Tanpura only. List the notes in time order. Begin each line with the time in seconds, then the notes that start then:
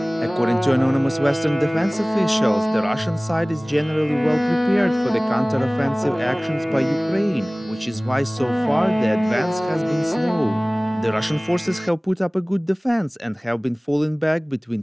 Already playing: A2 E3 A3
0.52 A2
1.12 E3
1.73 A3
2.37 A3
2.98 A2
3.61 E3
4.22 A3
4.84 A3
5.45 A2
6.06 E3
6.70 A3
7.32 A3
7.93 A2
8.55 E3
9.18 A3
9.80 A3
10.43 A2
11.04 E3
11.66 A3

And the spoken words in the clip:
According to anonymous Western defense officials, the Russian side is generally well prepared for the counteroffensive actions by Ukraine, which is why so far the advance has been slow. The Russian forces have put up a good defense and have been falling back between